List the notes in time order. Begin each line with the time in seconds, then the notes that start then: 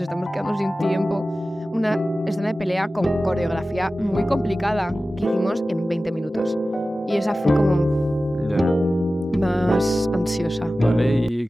Already playing: D3 D4 F4 C5 E5
0.08 F5 A5
0.26 G5 B5
0.45 A5 C6
0.63 F5 A5
0.79 E3 D4 F#4 G4
0.84 E5
1.90 E3 D4 F#4 G4
1.95 E5
3.01 F1 F3 F4 G4 G#4
3.06 D#5
4.12 G#1 F3 F4 G4 G#4
4.17 F5
4.89 G1
5.22 A3 E4 G4 B4
5.27 C5
6.34 A3 E4 G4 B4
6.39 C5
6.73 D5 F#5
7.10 C5 E5
7.29 E5 G5
7.45 D2 D3 D4 E4 F4
7.50 C5
7.55 G4
8.56 F2 F3 C4 D#4 G4
8.61 A4
8.67 A#4
9.34 G1
9.67 A1 A2 A3 D4 G4
9.72 B4
10.79 A#1 A#2 A#3 D#4 G#4
10.84 C5